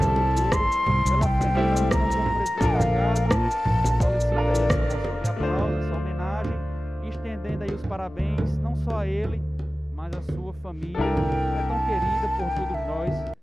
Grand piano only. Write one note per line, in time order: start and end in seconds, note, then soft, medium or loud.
0.00 1.51 G3 medium
0.00 1.52 C4 medium
0.00 1.53 E4 medium
0.00 1.54 A4 medium
1.55 2.23 G3 medium
1.55 2.25 A3 medium
1.55 2.24 C4 medium
1.55 2.24 E4 medium
2.58 4.31 D4 medium
2.58 4.30 A4 medium
2.62 4.32 F4 medium
2.62 4.33 A#4 medium
4.32 5.36 D4 medium
4.32 5.35 A4 medium
4.36 5.37 F4 medium
4.36 5.38 A#4 medium
5.37 10.93 A3 medium
5.37 10.94 D4 medium
5.41 10.95 F4 medium
5.41 10.96 C5 medium
10.95 13.34 D4 medium
10.95 13.34 A4 medium
10.99 13.34 E4 medium
10.99 13.34 A#4 medium